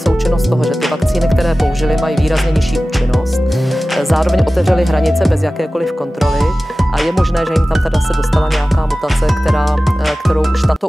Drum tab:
CC |------------------------------------------------|------------------------------------------------|------------------------------------------------|------------------------------------------------|
HH |x-----x-----x-----x--x--x-----x-x-x-x-----o-----|x-----x-----x-----x--x--x-----x-x-x-x-----x-----|x-----x-----x-----x--x--x-----x-x-x-x-----o-----|x-----x-----x-----x-----------------------------|
CP |------------------------x-----------------------|------------------------x-----------------x-----|------------------------x-----------------------|------------------------------------------------|
SD |------------------------------------------------|------------------------------------------------|------------------------------------------------|------------------------------------------------|
BD |o-----------------------------o--------o--------|o-----------------o-----------o-----------------|o-----------------------------o--------o--------|o-----------------o-----------------------------|

CC |x-----------------------------------------------|------------------------------------------------|------------------------------------------------|
HH |x-----x-----x-----x-----x-----x-----x-----x-----|x-----x-----x-----x-----x-----x-----x-----o-----|x-----x-----x-----x-----x-----x-----x-----x-----|
CP |------------------------x-----------------------|------------------------x-----------------x-----|------------------------x-----------------------|
SD |---------------r-----------------------r--------|---------------r--------------------------------|---------------r-----------------------r--------|
BD |o-----o-----------o-----------o-----------o-----|o-----o-----------o-----------o-----------------|o-----o-----------o-----------o-----------o-----|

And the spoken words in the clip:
součinnost toho, že ty vakcíny, které použili, mají výrazně nižší účinnost. Zároveň otevřeli hranice bez jakékoliv kontroly a je možné, že jim tam teda se dostala nějaká mutace, která, kterou už tato